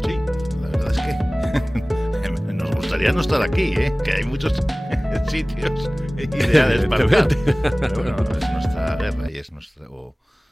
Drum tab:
HH |x-----------x--x--x--x--x-----------x---x---x---x-----------------------x-----------x-----------|x-----------x-----x-----x-----------x-----x-----x-----------x--x--x--x--x--x--x--x--------------|x-----------x--x--x--x--x-----------x---x---x---x-----------------------x-----------x-----------|x-----------x-----x-----x-----------x-----------x-----------x-----------x--x--x--x--------------|
SD |------------------------------------------------o-----------------------------r-----------------|------------------------------------------------o-----------------------------r-----------------|------------------------------------------------o-----------------------------r-----------------|------------------------------------------------o-----------------------------r-----------------|
BD |o-----------------------------------o-----o-----------------o-----------o-----------------------|------------------------------------------o-----------------o-----------o-----------o-----------|o-----------------------------------o-----o-----------------o-----------o-----------------------|------------------------------------------o-----------------o-----------o-----------o-----------|

HH |x-----------x--x--x--x--x-----------x---x---x---x-----------------------x-----------x-----------|
SD |------------------------------------------------o-----------------------------r-----------------|
BD |o-----------------------------------o-----o-----------------o-----------o-----------------------|